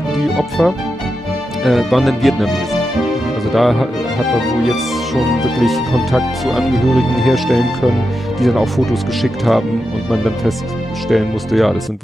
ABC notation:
X:1
M:4/4
L:1/16
Q:1/4=122
K:Dphr
V:1 name="Violin section"
d2 ^f2 a2 g2 f2 d2 d2 e2 | d2 f2 e2 d2 c6 z2 | [K:Fmix] e f g2 b2 d'2 c'2 b2 g a b2 | a2 g2 f3 g a8 |
A2 B2 c2 d2 e2 d2 c2 B2 | d4 c8- c2 z2 |]
V:2 name="Violin section"
A2 A2 A2 A2 A2 A2 A2 A2 | [FA]2 [FA]2 [FA]2 [FA]2 G2 G2 G2 G2 | [K:Fmix] [Bc]2 [Gc]2 [Bc]2 [Gc]2 [Bc]2 [Gc]2 [Bc]2 [Gc]2 | [EA]2 [Fc]2 [EA]2 [Fc]2 [EA]2 [Fc]2 [EA]2 [Fc]2 |
[B,G]2 [DB]2 [B,G]2 [DB]2 [B,G]2 [DB]2 [B,G]2 [DB]2 | [CB]2 [Fc]2 [CB]2 [Fc]2 A2 [Fc]2 A2 [Fc]2 |]
V:3 name="Viola section"
[A,D]2 [A,D]2 [A,D]2 [A,D]2 [A,D]2 [A,D]2 [A,D]2 [A,D]2 | [A,D]2 [A,D]2 [A,D]2 [A,D]2 [CE]2 [CE]2 [CE]2 [CE]2 | [K:Fmix] [B,E]2 [B,C]2 [B,E]2 [B,C]2 [B,E]2 [B,C]2 [B,E]2 [B,C]2 | [A,E]2 [CF]2 [A,E]2 [CF]2 [A,E]2 [CF]2 [A,E]2 [CF]2 |
[G,D]2 B,2 [G,D]2 B,2 [G,D]2 B,2 [G,D]2 B,2 | B,2 [F,C]2 B,2 [F,C]2 [A,C]2 [F,A,]2 [A,C]2 [F,A,]2 |]
V:4 name="Cello section" clef=bass
^F,,2 F,,2 F,,2 F,,2 F,,2 F,,2 F,,2 F,,2 | F,,2 F,,2 F,,2 F,,2 E,,2 E,,2 E,,2 E,,2 | [K:Fmix] E,,16 | F,,16 |
G,,16 | F,,12- F,,2 z2 |]
V:5 name="Double bass section" clef=bass
^F,,,2 F,,,2 F,,,2 F,,,2 F,,,2 F,,,2 F,,,2 F,,,2 | F,,,2 F,,,2 F,,,2 F,,,2 E,,2 E,,2 E,,2 E,,2 | [K:Fmix] E,,16 | F,,,16 |
G,,,16 | F,,,12- F,,,2 z2 |]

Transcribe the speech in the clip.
die Opfer, äh, waren dann Vietnamesen. Mhm. Also da ha- hat man wohl jetzt schon wirklich Kontakt zu Angehörigen herstellen können, die dann auch Fotos geschickt haben und man dann feststellen musste, ja, das sind